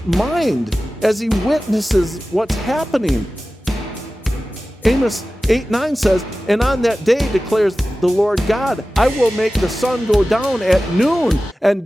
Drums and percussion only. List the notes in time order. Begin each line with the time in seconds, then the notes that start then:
0.13 kick, snare, closed hi-hat, shaker
0.42 closed hi-hat, shaker
0.71 kick, closed hi-hat, shaker
1.01 closed hi-hat, shaker
1.31 kick, snare, closed hi-hat, shaker
1.60 closed hi-hat, shaker
1.90 kick, closed hi-hat, shaker
2.19 closed hi-hat, shaker
2.49 kick, snare, closed hi-hat, shaker
2.79 closed hi-hat, shaker
3.07 kick, closed hi-hat, shaker
3.36 closed hi-hat, shaker
3.65 kick, snare, closed hi-hat, shaker
3.95 closed hi-hat, shaker
4.24 kick, closed hi-hat, shaker
4.53 closed hi-hat, shaker
4.83 kick, snare, closed hi-hat, shaker
5.13 closed hi-hat, shaker
5.43 kick, closed hi-hat, shaker
5.73 closed hi-hat, shaker
6.02 kick, snare, closed hi-hat, shaker
6.32 closed hi-hat
6.62 kick, closed hi-hat, shaker
6.90 closed hi-hat, shaker
7.20 kick, snare, closed hi-hat, shaker
7.49 closed hi-hat, shaker
7.78 kick, closed hi-hat, shaker
8.08 closed hi-hat, shaker
8.37 kick, snare, closed hi-hat, shaker
8.66 closed hi-hat, shaker
8.96 kick, crash, shaker
9.25 ride, shaker
9.53 kick, snare, ride, shaker
9.83 ride, shaker
10.12 kick, ride, shaker
10.42 ride, shaker
10.70 kick, snare, ride, shaker
11.00 snare, ride, shaker
11.30 kick, ride, shaker